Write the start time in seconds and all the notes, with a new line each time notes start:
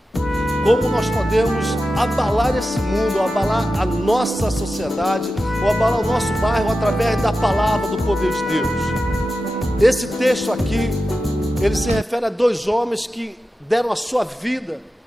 0.14 D2 G3 C4 D4 E4 A4 B4, kick, high conga, shaker
0.34 shaker
0.48 shaker
0.63 G3 C4 D4 E4 A4, shaker
0.81 A1 A4, shaker
0.98 high conga, shaker
1.12 G3 C4 D4 E4 A4, kick, shaker
1.30 shaker
1.46 D2 G4, shaker
1.61 G3 C4 D4 E4 B4, shaker
1.78 E4, shaker
1.95 high conga, shaker
2.11 shaker
2.26 G3 C4 D4 E4 A4, kick, shaker
2.43 D2 D4, shaker
2.61 shaker
2.75 G3 C4 D4 E4 A4, kick, high conga, shaker
2.95 shaker
3.10 shaker
3.24 G3 C4 D4 E4 A4, shaker
3.42 A1, shaker
3.59 high conga, shaker
3.73 G3 C4 D4 E4 A4, kick, shaker
3.91 shaker
4.08 shaker
4.22 G3 C4 D4 E4 B4, shaker
4.39 A1, kick, shaker
4.56 high conga, shaker
4.73 shaker
4.87 G3 C4 D4 E4 A4, shaker
5.06 shaker
5.23 shaker
5.36 A1 G3 B3 C4 E4 A4 B4, kick, high conga, shaker
5.54 shaker
5.70 shaker
5.85 G3 B3 C4 E4 A4, shaker
6.02 E1 A4, shaker
6.20 high conga, shaker
6.33 G3 B3 C4 E4 A4, kick, shaker
6.54 shaker
6.68 A1 G4, shaker
6.82 G3 B3 C4 E4 B4, shaker
7.01 shaker
7.18 high conga, shaker
7.34 A4, shaker
7.48 G3 B3 C4 E4 A4, kick, shaker
7.65 A1, shaker
7.83 shaker
7.97 G3 B3 C4 E4 A4 B4, kick, high conga, shaker
8.16 shaker
8.32 shaker
8.46 G3 B3 C4 E4 A4, shaker
8.64 E1, shaker
8.81 high conga, shaker
8.95 G3 B3 C4 E4 A4, kick, shaker
9.13 shaker
9.30 shaker
9.44 G3 B3 C4 E4 B4, shaker
9.60 E1 G3 B3 C4 E4 A4, kick, shaker
9.79 high conga, shaker
9.95 shaker
10.10 G3 B3 C4 E4 B4, shaker
10.26 G3 B3 C4 E4 B4, shaker
10.45 shaker
10.58 G1 G3 B3 D4 F#4 A4, kick, high conga, shaker
10.77 G5, shaker
10.92 shaker
11.08 G3 B3 D4 F#4 A4, shaker
11.24 D2, shaker
11.42 high conga, shaker
11.56 G3 B3 D4 F#4 A4, kick, shaker
11.74 G5, shaker
11.89 G1, cross-stick, shaker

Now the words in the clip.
como nós podemos abalar esse mundo, abalar a nossa sociedade, ou abalar o nosso bairro através da palavra do poder de Deus. Esse texto aqui, ele se refere a dois homens que deram a sua vida